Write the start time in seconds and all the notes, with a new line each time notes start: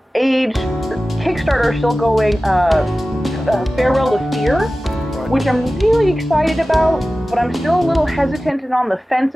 0.54 D2 A3 C#4 E4 F#4, kick, closed hi-hat
0.83 closed hi-hat
0.97 A1
1.10 closed hi-hat
1.23 muted fingered electric bass stroke
1.35 D2, closed hi-hat
1.51 muted fingered electric bass stroke, kick
1.63 D3, closed hi-hat
1.90 closed hi-hat
2.05 D2
2.17 closed hi-hat
2.32 kick
2.45 D2, closed hi-hat
2.70 A1 A3 C#4 E4 F#4, kick, closed hi-hat
2.86 snare
2.98 closed hi-hat
3.12 D2
3.25 snare, closed hi-hat
3.52 B2 D5, closed hi-hat
3.66 muted fingered electric bass stroke, kick
3.78 D2 E5, closed hi-hat
3.94 snare
4.06 F#5, closed hi-hat
4.20 D3
4.32 F#5, snare, closed hi-hat
4.47 kick
4.59 D2 A5, open hi-hat
4.73 muted fingered electric bass stroke
4.84 D2 A3 C#4 E4 A4, kick, closed hi-hat
5.13 closed hi-hat
5.27 A1
5.40 snare, closed hi-hat
5.53 muted fingered electric bass stroke
5.66 D2, snare, closed hi-hat
5.80 kick
5.92 D3, closed hi-hat
6.20 closed hi-hat
6.34 B1
6.47 snare, closed hi-hat
6.62 snare
6.72 E2 G#3 B3 D#4 F#4, kick, closed hi-hat
7.00 B1, closed hi-hat
7.28 closed hi-hat
7.41 E2
7.54 snare, closed hi-hat
7.81 C#3, closed hi-hat
7.95 muted fingered electric bass stroke, kick
8.08 E2, closed hi-hat
8.35 closed hi-hat
8.48 E3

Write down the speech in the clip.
Age Kickstarter still going. Uh, uh, Farewell to Fear, Right. which I'm really excited about, but I'm still a little hesitant and on the fence